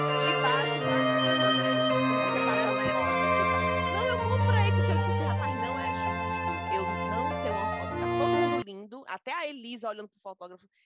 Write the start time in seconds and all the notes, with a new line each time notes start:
Already playing: D3 D5 F6
0.09 C5 D5
0.28 F5
0.46 A#4 D5
0.64 F5
0.80 C3 C5 D#5 G6
1.00 D#5
1.18 C5
1.38 D#5
1.55 C5
1.73 D#5
1.90 C3 C5 D#6
2.11 D#5
2.27 A#4 C5
2.49 D#5
2.65 C5
2.87 D#5
3.02 F2 F5 D6
3.24 D#5
3.42 F5
3.61 D#5
3.79 F5 C6
4.01 D#5
4.18 G2 A#4 A#5
4.40 D5
4.59 A#4
4.79 D5
4.98 A#4 G5
5.20 D5
5.40 F2 C5 A5
5.64 F5
5.84 A5
6.07 F5
6.27 A5
6.47 F5
6.66 F2 C5 A5
6.88 F5
7.08 A5
7.30 D5 F5
7.50 D#5 A5
7.72 F5
7.91 A#2 D4 F4 F5
8.33 D4